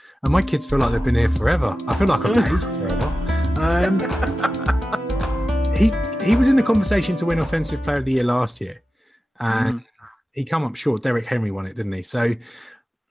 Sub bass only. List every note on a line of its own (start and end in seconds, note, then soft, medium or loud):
0.26 0.39 D2 loud
0.69 1.05 D1 medium
1.08 1.47 D2 medium
1.52 1.61 C2 medium
1.91 2.04 D2 medium
2.46 2.59 D2 medium
2.89 3.25 D1 medium
3.28 3.67 D2 medium
3.72 3.81 C2 medium
4.11 4.24 D2 medium
4.66 4.79 C2 loud
5.09 5.45 G1 medium
5.48 5.87 C2 medium
5.92 6.02 G1 medium
6.31 6.44 C2 medium
6.86 6.99 C2 medium
7.30 7.65 G1 medium
7.69 8.08 C2 medium
8.12 8.22 G1 loud
8.51 8.90 C2 loud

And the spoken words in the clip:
and my kids feel like they've been here forever. I feel like I've aged forever. Um, he he was in the conversation to win Offensive Player of the Year last year, and mm. he come up short. Derrick Henry won it, didn't he? So